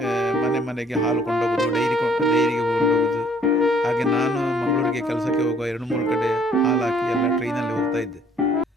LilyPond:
<<
  \new Staff \with { instrumentName = "Trumpet" } { \time 4/4 \key bes \major \tempo 4 = 194 g'2 r2 | f'4 c''8 bes'4. bes'4 | bes'2. r8 bes'8~ | bes'4 g'4 f'4. f'8 |
ees'4. r2 a'8~ | a'4 g'4 f'4. f'8 | d'4. r2 f'8 | }
  \new Staff \with { instrumentName = "Clean electric guitar" } { \time 4/4 \key bes \major r4 <ees' g' bes'>8 r4. <ees' g' a'>8 r8 | r4 <ees' g' bes'>8 r4. <ees' g' bes'>8 r8 | r4 <d' f' bes'>8 r4. <d' f' bes'>8 r8 | r4 <d' f' bes'>8 r4. <d' f' bes'>8 r8 |
r4 <ees' g' bes'>8 r4. <ees' g' c''>8 r8 | r4 <c' f' a'>8 r4. <c' f' g'>8 r8 | r4 <d' f' bes'>8 r4. <d' f' g'>8 r8 | }
>>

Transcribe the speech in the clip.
ಮನೆ ಮನೆಗೆ ಹಾಲು ಕೊಂಡೋಗೋದು ಡೈರಿ ಕೊ ಡೈರಿಗೆ ಕೊಂಡೋಗೋದು. ಹಾಗೆ ನಾನು ಮಂಗಳೂರಿಗೆ ಕೆಲಸಕ್ಕೆ ಹೋಗೋ ಎರಡು ಮೂರು ಕಡೆ ಹಾಲು ಹಾಕಿ ಎಲ್ಲ ಟ್ರೈನಲ್ಲಿ ಹೋಗ್ತಾ ಇದ್ದೆ.